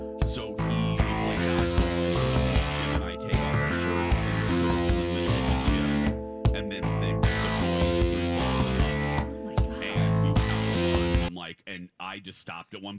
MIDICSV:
0, 0, Header, 1, 7, 480
1, 0, Start_track
1, 0, Key_signature, 0, "minor"
1, 0, Tempo, 781047
1, 604, Time_signature, 4, 2, 24, 8
1, 6935, End_track
2, 0, Start_track
2, 0, Title_t, "Tonewheel organ"
2, 0, Program_c, 0, 16
2, 0, Note_on_c, 0, 57, 64
2, 0, Note_on_c, 0, 60, 60
2, 0, Note_on_c, 0, 64, 60
2, 0, Note_on_c, 0, 69, 71
2, 827, Note_off_c, 0, 60, 0
2, 831, Note_off_c, 0, 64, 0
2, 833, Note_off_c, 0, 57, 0
2, 834, Note_off_c, 0, 69, 0
2, 840, Note_on_c, 0, 65, 65
2, 842, Note_on_c, 0, 60, 62
2, 842, Note_on_c, 0, 72, 74
2, 843, Note_on_c, 0, 53, 75
2, 1317, Note_off_c, 0, 65, 0
2, 1318, Note_off_c, 0, 53, 0
2, 1318, Note_off_c, 0, 72, 0
2, 1326, Note_on_c, 0, 69, 76
2, 1326, Note_on_c, 0, 76, 62
2, 1327, Note_on_c, 0, 57, 61
2, 2750, Note_off_c, 0, 69, 0
2, 2750, Note_off_c, 0, 76, 0
2, 2751, Note_off_c, 0, 57, 0
2, 2770, Note_on_c, 0, 53, 70
2, 2770, Note_on_c, 0, 72, 85
2, 2774, Note_on_c, 0, 65, 65
2, 3219, Note_off_c, 0, 60, 0
2, 3239, Note_on_c, 0, 60, 58
2, 3240, Note_on_c, 0, 69, 75
2, 3242, Note_off_c, 0, 53, 0
2, 3242, Note_off_c, 0, 72, 0
2, 3244, Note_off_c, 0, 65, 0
2, 3244, Note_on_c, 0, 57, 62
2, 3244, Note_on_c, 0, 64, 62
2, 4667, Note_off_c, 0, 69, 0
2, 4669, Note_off_c, 0, 57, 0
2, 4669, Note_off_c, 0, 64, 0
2, 4684, Note_on_c, 0, 53, 67
2, 4685, Note_on_c, 0, 72, 80
2, 4686, Note_on_c, 0, 65, 71
2, 5159, Note_off_c, 0, 53, 0
2, 5160, Note_off_c, 0, 65, 0
2, 5160, Note_off_c, 0, 72, 0
2, 5160, Note_on_c, 0, 64, 58
2, 5165, Note_on_c, 0, 69, 73
2, 5167, Note_on_c, 0, 57, 63
2, 6587, Note_off_c, 0, 64, 0
2, 6589, Note_off_c, 0, 69, 0
2, 6590, Note_off_c, 0, 57, 0
2, 6612, Note_on_c, 0, 72, 76
2, 6613, Note_on_c, 0, 65, 67
2, 6615, Note_on_c, 0, 53, 65
2, 6935, Note_off_c, 0, 53, 0
2, 6935, Note_off_c, 0, 60, 0
2, 6935, Note_off_c, 0, 65, 0
2, 6935, Note_off_c, 0, 72, 0
2, 6935, End_track
3, 0, Start_track
3, 0, Title_t, "Distorted electric guitar"
3, 0, Program_c, 1, 30
3, 362, Note_on_c, 1, 45, 61
3, 364, Note_on_c, 1, 52, 60
3, 555, Note_off_c, 1, 45, 0
3, 556, Note_off_c, 1, 52, 0
3, 600, Note_on_c, 1, 45, 79
3, 605, Note_on_c, 1, 52, 88
3, 610, Note_on_c, 1, 57, 92
3, 835, Note_off_c, 1, 45, 0
3, 837, Note_off_c, 1, 52, 0
3, 840, Note_off_c, 1, 57, 0
3, 849, Note_on_c, 1, 53, 97
3, 851, Note_on_c, 1, 60, 95
3, 856, Note_on_c, 1, 65, 99
3, 1319, Note_off_c, 1, 53, 0
3, 1320, Note_off_c, 1, 60, 0
3, 1323, Note_off_c, 1, 65, 0
3, 1327, Note_on_c, 1, 48, 88
3, 1330, Note_on_c, 1, 55, 90
3, 1333, Note_on_c, 1, 60, 87
3, 1555, Note_off_c, 1, 48, 0
3, 1558, Note_on_c, 1, 50, 77
3, 1560, Note_off_c, 1, 55, 0
3, 1561, Note_off_c, 1, 60, 0
3, 1564, Note_on_c, 1, 57, 77
3, 1569, Note_on_c, 1, 62, 95
3, 1794, Note_off_c, 1, 50, 0
3, 1797, Note_off_c, 1, 57, 0
3, 1800, Note_off_c, 1, 62, 0
3, 2044, Note_on_c, 1, 50, 85
3, 2048, Note_on_c, 1, 57, 99
3, 2052, Note_on_c, 1, 62, 97
3, 2277, Note_off_c, 1, 50, 0
3, 2279, Note_off_c, 1, 57, 0
3, 2281, Note_off_c, 1, 62, 0
3, 2283, Note_on_c, 1, 53, 81
3, 2287, Note_on_c, 1, 60, 85
3, 2287, Note_on_c, 1, 65, 95
3, 2516, Note_off_c, 1, 53, 0
3, 2518, Note_off_c, 1, 60, 0
3, 2518, Note_off_c, 1, 65, 0
3, 2523, Note_on_c, 1, 45, 94
3, 2528, Note_on_c, 1, 52, 94
3, 2530, Note_on_c, 1, 57, 99
3, 2756, Note_off_c, 1, 45, 0
3, 2759, Note_off_c, 1, 52, 0
3, 2759, Note_off_c, 1, 57, 0
3, 2759, Note_on_c, 1, 53, 93
3, 2766, Note_on_c, 1, 60, 96
3, 2770, Note_on_c, 1, 65, 98
3, 3234, Note_off_c, 1, 53, 0
3, 3238, Note_off_c, 1, 60, 0
3, 3240, Note_off_c, 1, 65, 0
3, 3241, Note_on_c, 1, 48, 88
3, 3246, Note_on_c, 1, 55, 86
3, 3249, Note_on_c, 1, 60, 105
3, 3475, Note_off_c, 1, 48, 0
3, 3477, Note_off_c, 1, 55, 0
3, 3477, Note_on_c, 1, 50, 81
3, 3479, Note_off_c, 1, 60, 0
3, 3484, Note_on_c, 1, 57, 88
3, 3485, Note_on_c, 1, 62, 90
3, 3713, Note_off_c, 1, 50, 0
3, 3717, Note_off_c, 1, 57, 0
3, 3717, Note_off_c, 1, 62, 0
3, 4195, Note_on_c, 1, 45, 59
3, 4197, Note_on_c, 1, 52, 61
3, 4391, Note_off_c, 1, 45, 0
3, 4392, Note_off_c, 1, 52, 0
3, 4445, Note_on_c, 1, 45, 81
3, 4448, Note_on_c, 1, 52, 100
3, 4452, Note_on_c, 1, 57, 99
3, 4677, Note_off_c, 1, 45, 0
3, 4678, Note_off_c, 1, 52, 0
3, 4680, Note_off_c, 1, 57, 0
3, 4682, Note_on_c, 1, 53, 98
3, 4685, Note_on_c, 1, 60, 92
3, 4691, Note_on_c, 1, 65, 93
3, 5155, Note_off_c, 1, 53, 0
3, 5157, Note_off_c, 1, 60, 0
3, 5160, Note_off_c, 1, 65, 0
3, 5163, Note_on_c, 1, 48, 88
3, 5166, Note_on_c, 1, 55, 94
3, 5172, Note_on_c, 1, 60, 107
3, 5395, Note_off_c, 1, 48, 0
3, 5397, Note_off_c, 1, 55, 0
3, 5397, Note_on_c, 1, 50, 83
3, 5400, Note_off_c, 1, 60, 0
3, 5403, Note_on_c, 1, 57, 89
3, 5406, Note_on_c, 1, 62, 99
3, 5633, Note_off_c, 1, 50, 0
3, 5636, Note_off_c, 1, 57, 0
3, 5638, Note_off_c, 1, 62, 0
3, 6126, Note_on_c, 1, 45, 60
3, 6126, Note_on_c, 1, 52, 68
3, 6316, Note_off_c, 1, 45, 0
3, 6317, Note_off_c, 1, 52, 0
3, 6366, Note_on_c, 1, 45, 83
3, 6370, Note_on_c, 1, 52, 88
3, 6378, Note_on_c, 1, 57, 99
3, 6597, Note_off_c, 1, 45, 0
3, 6599, Note_off_c, 1, 52, 0
3, 6603, Note_off_c, 1, 57, 0
3, 6605, Note_on_c, 1, 53, 86
3, 6609, Note_on_c, 1, 60, 99
3, 6609, Note_on_c, 1, 65, 109
3, 6935, Note_off_c, 1, 53, 0
3, 6935, Note_off_c, 1, 60, 0
3, 6935, Note_off_c, 1, 65, 0
3, 6935, End_track
4, 0, Start_track
4, 0, Title_t, "Picked electric bass"
4, 0, Program_c, 2, 34
4, 363, Note_on_c, 2, 33, 78
4, 587, Note_off_c, 2, 33, 0
4, 612, Note_on_c, 2, 33, 87
4, 832, Note_off_c, 2, 33, 0
4, 842, Note_on_c, 2, 41, 93
4, 1298, Note_off_c, 2, 41, 0
4, 1322, Note_on_c, 2, 36, 86
4, 1546, Note_off_c, 2, 36, 0
4, 1573, Note_on_c, 2, 38, 80
4, 1792, Note_off_c, 2, 38, 0
4, 2048, Note_on_c, 2, 38, 84
4, 2269, Note_off_c, 2, 38, 0
4, 2277, Note_on_c, 2, 41, 102
4, 2504, Note_off_c, 2, 41, 0
4, 2528, Note_on_c, 2, 33, 88
4, 2749, Note_off_c, 2, 33, 0
4, 2757, Note_on_c, 2, 41, 91
4, 3215, Note_off_c, 2, 41, 0
4, 3242, Note_on_c, 2, 36, 86
4, 3466, Note_off_c, 2, 36, 0
4, 3485, Note_on_c, 2, 38, 84
4, 3708, Note_off_c, 2, 38, 0
4, 4196, Note_on_c, 2, 33, 80
4, 4422, Note_off_c, 2, 33, 0
4, 4446, Note_on_c, 2, 33, 80
4, 4668, Note_off_c, 2, 33, 0
4, 4674, Note_on_c, 2, 41, 91
4, 5134, Note_off_c, 2, 41, 0
4, 5161, Note_on_c, 2, 36, 84
4, 5385, Note_off_c, 2, 36, 0
4, 5406, Note_on_c, 2, 38, 91
4, 5628, Note_off_c, 2, 38, 0
4, 6118, Note_on_c, 2, 33, 82
4, 6344, Note_off_c, 2, 33, 0
4, 6370, Note_on_c, 2, 33, 92
4, 6590, Note_off_c, 2, 33, 0
4, 6604, Note_on_c, 2, 41, 88
4, 6935, Note_off_c, 2, 41, 0
4, 6935, End_track
5, 0, Start_track
5, 0, Title_t, "Muted distorted electric guitar strokes"
5, 1805, Note_on_c, 9, 29, 59
5, 1866, Note_off_c, 9, 29, 0
5, 3720, Note_on_c, 9, 29, 52
5, 3782, Note_off_c, 9, 29, 0
5, 5644, Note_on_c, 9, 29, 53
5, 5705, Note_off_c, 9, 29, 0
5, 6935, End_track
6, 0, Start_track
6, 0, Title_t, "Muted picked electric bass strokes"
6, 1803, Note_on_c, 9, 29, 42
6, 1864, Note_off_c, 9, 29, 0
6, 3724, Note_on_c, 9, 29, 45
6, 3785, Note_off_c, 9, 29, 0
6, 5642, Note_on_c, 9, 29, 43
6, 5703, Note_off_c, 9, 29, 0
6, 6935, End_track
7, 0, Start_track
7, 0, Title_t, "Drums"
7, 117, Note_on_c, 9, 82, 85
7, 133, Note_on_c, 9, 43, 87
7, 133, Note_on_c, 9, 47, 85
7, 134, Note_on_c, 9, 36, 108
7, 178, Note_off_c, 9, 82, 0
7, 195, Note_off_c, 9, 43, 0
7, 195, Note_off_c, 9, 47, 0
7, 196, Note_off_c, 9, 36, 0
7, 361, Note_on_c, 9, 82, 77
7, 422, Note_off_c, 9, 82, 0
7, 593, Note_on_c, 9, 82, 95
7, 613, Note_on_c, 9, 43, 89
7, 614, Note_on_c, 9, 36, 115
7, 654, Note_off_c, 9, 82, 0
7, 674, Note_off_c, 9, 43, 0
7, 675, Note_off_c, 9, 36, 0
7, 840, Note_on_c, 9, 82, 64
7, 901, Note_off_c, 9, 82, 0
7, 975, Note_on_c, 9, 43, 88
7, 1036, Note_off_c, 9, 43, 0
7, 1089, Note_on_c, 9, 82, 80
7, 1093, Note_on_c, 9, 36, 110
7, 1103, Note_on_c, 9, 38, 84
7, 1151, Note_off_c, 9, 82, 0
7, 1155, Note_off_c, 9, 36, 0
7, 1165, Note_off_c, 9, 38, 0
7, 1325, Note_on_c, 9, 82, 68
7, 1387, Note_off_c, 9, 82, 0
7, 1451, Note_on_c, 9, 43, 93
7, 1513, Note_off_c, 9, 43, 0
7, 1565, Note_on_c, 9, 82, 85
7, 1572, Note_on_c, 9, 36, 113
7, 1626, Note_off_c, 9, 82, 0
7, 1633, Note_off_c, 9, 36, 0
7, 1804, Note_on_c, 9, 82, 71
7, 1814, Note_on_c, 9, 43, 85
7, 1865, Note_off_c, 9, 82, 0
7, 1875, Note_off_c, 9, 43, 0
7, 2043, Note_on_c, 9, 82, 84
7, 2052, Note_on_c, 9, 36, 107
7, 2053, Note_on_c, 9, 43, 94
7, 2053, Note_on_c, 9, 47, 85
7, 2060, Note_on_c, 9, 38, 77
7, 2104, Note_off_c, 9, 82, 0
7, 2113, Note_off_c, 9, 36, 0
7, 2115, Note_off_c, 9, 43, 0
7, 2115, Note_off_c, 9, 47, 0
7, 2121, Note_off_c, 9, 38, 0
7, 2176, Note_on_c, 9, 47, 88
7, 2237, Note_off_c, 9, 47, 0
7, 2288, Note_on_c, 9, 82, 71
7, 2349, Note_off_c, 9, 82, 0
7, 2522, Note_on_c, 9, 82, 99
7, 2531, Note_on_c, 9, 36, 120
7, 2531, Note_on_c, 9, 43, 90
7, 2583, Note_off_c, 9, 82, 0
7, 2592, Note_off_c, 9, 36, 0
7, 2592, Note_off_c, 9, 43, 0
7, 2755, Note_on_c, 9, 82, 62
7, 2817, Note_off_c, 9, 82, 0
7, 2888, Note_on_c, 9, 43, 84
7, 2949, Note_off_c, 9, 43, 0
7, 2995, Note_on_c, 9, 82, 89
7, 3008, Note_on_c, 9, 36, 110
7, 3056, Note_off_c, 9, 82, 0
7, 3069, Note_off_c, 9, 36, 0
7, 3237, Note_on_c, 9, 82, 69
7, 3253, Note_on_c, 9, 47, 87
7, 3299, Note_off_c, 9, 82, 0
7, 3315, Note_off_c, 9, 47, 0
7, 3370, Note_on_c, 9, 43, 78
7, 3432, Note_off_c, 9, 43, 0
7, 3484, Note_on_c, 9, 82, 87
7, 3489, Note_on_c, 9, 36, 106
7, 3546, Note_off_c, 9, 82, 0
7, 3551, Note_off_c, 9, 36, 0
7, 3724, Note_on_c, 9, 82, 68
7, 3728, Note_on_c, 9, 43, 92
7, 3785, Note_off_c, 9, 82, 0
7, 3789, Note_off_c, 9, 43, 0
7, 3964, Note_on_c, 9, 43, 82
7, 3964, Note_on_c, 9, 47, 83
7, 3968, Note_on_c, 9, 36, 116
7, 3972, Note_on_c, 9, 82, 83
7, 4026, Note_off_c, 9, 43, 0
7, 4026, Note_off_c, 9, 47, 0
7, 4030, Note_off_c, 9, 36, 0
7, 4034, Note_off_c, 9, 82, 0
7, 4208, Note_on_c, 9, 82, 74
7, 4270, Note_off_c, 9, 82, 0
7, 4444, Note_on_c, 9, 43, 86
7, 4447, Note_on_c, 9, 36, 108
7, 4451, Note_on_c, 9, 82, 84
7, 4505, Note_off_c, 9, 43, 0
7, 4509, Note_off_c, 9, 36, 0
7, 4512, Note_off_c, 9, 82, 0
7, 4688, Note_on_c, 9, 82, 67
7, 4750, Note_off_c, 9, 82, 0
7, 4802, Note_on_c, 9, 43, 87
7, 4863, Note_off_c, 9, 43, 0
7, 4926, Note_on_c, 9, 36, 112
7, 4929, Note_on_c, 9, 82, 77
7, 4988, Note_off_c, 9, 36, 0
7, 4991, Note_off_c, 9, 82, 0
7, 5167, Note_on_c, 9, 82, 72
7, 5229, Note_off_c, 9, 82, 0
7, 5285, Note_on_c, 9, 43, 91
7, 5347, Note_off_c, 9, 43, 0
7, 5407, Note_on_c, 9, 36, 114
7, 5409, Note_on_c, 9, 82, 81
7, 5468, Note_off_c, 9, 36, 0
7, 5470, Note_off_c, 9, 82, 0
7, 5643, Note_on_c, 9, 43, 87
7, 5644, Note_on_c, 9, 82, 74
7, 5705, Note_off_c, 9, 43, 0
7, 5706, Note_off_c, 9, 82, 0
7, 5879, Note_on_c, 9, 82, 92
7, 5885, Note_on_c, 9, 43, 85
7, 5885, Note_on_c, 9, 47, 74
7, 5889, Note_on_c, 9, 36, 106
7, 5941, Note_off_c, 9, 82, 0
7, 5946, Note_off_c, 9, 43, 0
7, 5946, Note_off_c, 9, 47, 0
7, 5950, Note_off_c, 9, 36, 0
7, 6363, Note_on_c, 9, 82, 105
7, 6368, Note_on_c, 9, 43, 86
7, 6371, Note_on_c, 9, 36, 117
7, 6425, Note_off_c, 9, 82, 0
7, 6429, Note_off_c, 9, 43, 0
7, 6432, Note_off_c, 9, 36, 0
7, 6599, Note_on_c, 9, 82, 73
7, 6660, Note_off_c, 9, 82, 0
7, 6727, Note_on_c, 9, 43, 82
7, 6788, Note_off_c, 9, 43, 0
7, 6841, Note_on_c, 9, 82, 80
7, 6850, Note_on_c, 9, 36, 123
7, 6903, Note_off_c, 9, 82, 0
7, 6911, Note_off_c, 9, 36, 0
7, 6935, End_track
0, 0, End_of_file